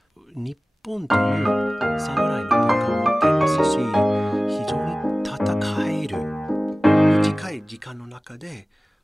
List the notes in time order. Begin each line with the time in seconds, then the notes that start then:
1.10 G#2 C4 F5 C6 F6
1.45 G#3 C4 G#4 D#5 D#6
1.81 D#2 F5 F6
2.17 G#3 C4 G#4 D#5 D#6
2.51 A#2 D4 D5 D6
2.69 C5 C6
2.87 G#3 A#3 F4
3.06 D5 D6
3.22 D#3 G4 D#5 D#6
3.41 C#5 C#6
3.58 G3 C#4 D#4 A#4 A#5
3.94 G#2 C4 G#4 D#5 G#5
4.32 G#3 C4 D#4
4.68 D#2
5.03 G#3 C4 D#4
5.40 G#2 C4
5.76 G#3 C4 D#4
6.13 D#2
6.48 G#3 C4 D#4
6.84 G#2 D#3 C4 D#4 G#4 C5